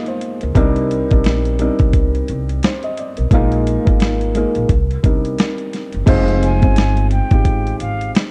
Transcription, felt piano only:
Already playing: G#3 A#3 D#4 F4 G4 G#4 A#4 D#5
0.08 C5
0.43 A#4
0.55 G3 C4 D4 D#4 A#4
1.10 G3 C4 D4 D#4 A#4
1.59 G3 C4 D4 D#4 A#4
2.64 C5
2.84 D#5
2.99 D5
3.18 A#4
3.32 G#3 A#3 D#4 F4 A#4
3.85 G#3 A#3 D#4 F4 A#4
4.35 G#3 A#3 D#4 F4 A#4
5.03 G3 C4 D4 D#4 A#4
6.06 G#3 C4 D#4 F4 C5
6.61 G#3 C4 D#4 F4 C5
7.31 G#3 C4 D#4 F4 G4

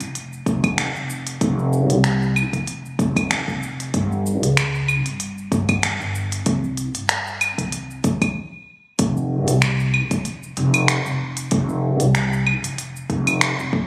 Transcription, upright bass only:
0.01 F1
0.46 F1
0.96 F1
1.41 F1
1.91 C2
2.53 F1
2.99 F1
3.48 F1
3.94 G1
4.43 C#2
5.06 G1
5.52 G1
6.00 G1
6.47 C2
6.95 G1
7.59 C2
8.04 A#1
8.99 F1
9.48 C2
10.11 F1
10.57 F1
11.06 F1
11.52 F1
12.01 C2
12.63 F1
13.10 F1
13.59 F1

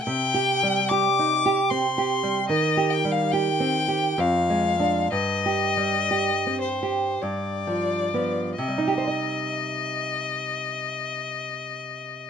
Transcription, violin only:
0.03 G5
0.89 D6
1.70 C6
2.49 D#5
2.90 G5
3.12 F5
3.32 G5
4.20 F5
5.13 D#5
6.62 C5
7.22 D5
8.56 D#5

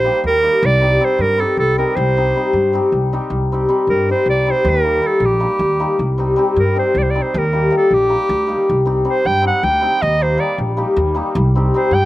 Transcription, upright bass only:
0.24 D#2
0.63 C2
1.19 G2
1.57 C2
1.97 C2
2.53 G2
2.92 C2
3.30 C2
3.87 G2
4.26 C2
4.65 D#2
5.20 A#1
5.59 D#2
5.99 C2
6.56 G2
6.95 C2
7.34 D#2
7.91 A#1
8.29 D2
8.69 C2
9.25 G2
9.63 D2
10.02 D#2
10.58 A#1
10.96 D#2
11.35 C2
11.91 G2

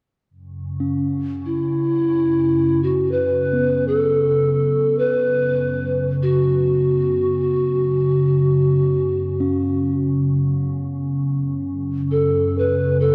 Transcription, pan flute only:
1.46 E4
2.83 F#4
3.11 B4
3.88 A4
4.98 B4
6.23 F#4
12.11 A4
12.59 B4
13.01 A4

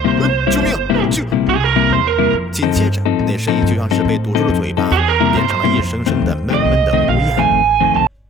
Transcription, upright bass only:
Already playing: D2
0.17 C2
0.62 G1
1.04 A#1
1.47 C2
1.90 E2
2.33 F2
2.76 G2
3.19 A2
3.62 G2
4.05 A2
4.48 F2
4.91 E2
5.35 G2
5.78 F2
6.22 D#2
6.64 C2
7.08 A#1
7.51 A1
7.94 C2

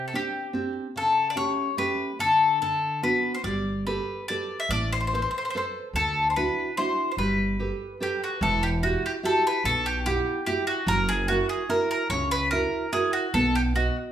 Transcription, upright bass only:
3.44 G1
4.69 A1
5.93 D2
7.17 G1
8.41 E1
9.64 B1
10.87 F#1
12.10 C#2
13.34 B1

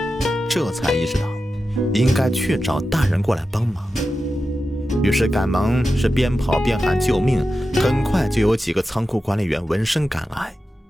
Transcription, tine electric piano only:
Already playing: A#3 D4 F4 A4
1.76 B3 D#4 F#4 B4
3.96 C#4 D4 F4 B4
4.91 A#3 C#4 F4 G#4

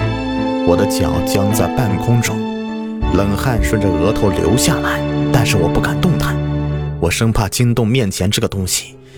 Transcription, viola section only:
0.00 E4
0.37 C4 E4
0.75 A3 E4
1.13 C4 E4
1.50 E4
1.89 C4 E4
2.26 A3 E4
3.02 F#4
3.58 F#4

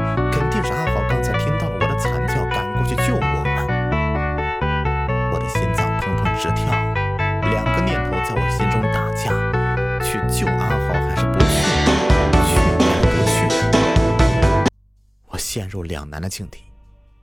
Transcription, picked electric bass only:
Already playing: A1
0.17 B1
0.87 B1
1.10 B1
1.35 A1
1.81 A1
2.04 B1
2.75 B1
2.98 B1
3.22 C#2
3.45 C#2
3.69 B1
3.91 D2
4.62 D2
4.85 C#2
5.08 B1
5.56 A1
5.79 A1
6.13 A1
6.49 A1
6.72 A1
6.95 G1
7.19 G1
7.42 A1
7.66 B1
8.36 B1
8.59 B1
8.83 A1
9.29 A1
9.53 B1
10.23 B1
10.46 B1
10.70 C#2
10.93 C#2
11.16 B1
11.40 D2
11.75 D2
12.10 D2
12.34 E2
12.57 E2
13.03 A1
13.26 A1
13.62 A1
13.96 A1
14.19 B1
14.43 G1

